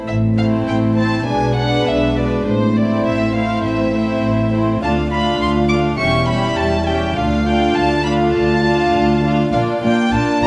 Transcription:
0.07 A1 A2 C4 E4 E5
0.37 A3 C4 E4 C5 F5
0.67 A1 A2 G5
0.97 A3 C4 E4 C5 A5
1.27 B1 B2 G#3 B3 D4 B4 G#5
1.57 G#3 D4 B4 F#5
1.87 B1 B2 E5
2.17 G#3 D4 B4 D5
2.46 A1 A2 C4 E4 C5
2.76 A3 C4 E4 C5 D5
3.06 A1 A2 E5
3.36 A3 C4 E4 C5 F5
3.65 A1 A2 E5
3.94 A3 C4 E4 C5
4.23 A1 A2
4.53 A3 C4 E4 C5
4.83 D2 A3 D4 F4 F5 A5
5.11 A3 D4 F4 F5 B5
5.41 D2 C6
5.69 A3 D4 F4 F5 D6
5.99 E1 E2 G3 C#4 E4 G4 E5 C#6
6.28 G3 C#4 G4 E5 B5
6.57 E1 E2 A5
6.87 G3 C#4 G4 E5 G5
7.16 D2 A3 D4 F4 F5
7.46 A3 D4 F4 F5 G5
7.76 D2 A5
8.04 A3 D4 F4 F5 B5
8.34 D2 A5
8.63 A3 D4 F4 F5
8.94 D2
9.23 A3 D4 F4 F5
9.53 A#1 A#2 A#3 D4 F4 D5 F5
9.82 A#1 A#2 A#3 D4 F4 D5 G5
10.12 A#1 A#2 A#3 D4 F4 D5 A5
10.42 A#1 A#2 A#3 D4 F4 D5 A#5

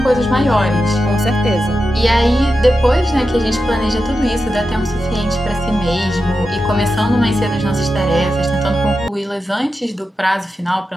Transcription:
0.07 G#1 G#2 G#5
0.19 G#4
0.32 F#4
0.43 G#4
0.56 C5
0.69 C4 G#5
0.81 C5
0.93 F#5
1.06 G#5
1.18 F#5
1.30 G#5
1.43 F#5
1.55 C#1 C#2 G#5
1.66 G#4
1.79 F#4
1.92 G#4
2.04 C#5
2.16 G#3 G#5
2.28 C#5
2.40 F5
2.52 G#5
2.65 F5
2.77 G#5
2.89 F5
3.01 D#1 D#2 G#5
3.14 G#4
3.26 F#4
3.38 G#4
3.51 C5
3.63 G#3 G#5
3.76 C5
3.88 F#5
4.00 G#5
4.12 F#5
4.24 G#5
4.36 F#5
4.48 F1 F2 G#5
4.60 G#4
4.73 F#4
4.85 G#4
4.98 C#5
5.10 G#3 G#5
5.22 C#5
5.35 F5
5.46 G#5
5.59 F5
5.71 G#5
5.84 F5
5.96 F#1 F#2 A#5
6.08 A#4
6.21 G#4
6.33 A#4
6.45 G#1 G#2 G#5
6.57 G#4
6.70 F#4
6.83 G#4
6.94 G#1 G#2 G#5
7.07 G#4
7.20 F#4
7.33 G#4
7.45 C#2 C#3 G#5
7.58 G#4
7.71 F#4
7.84 G#4
7.96 C#5
8.09 G#3 G#5
8.22 C#5
8.34 F5
8.47 G#5
8.60 F5
8.73 G#5
8.85 F5
8.98 A#1 A#2 A#5

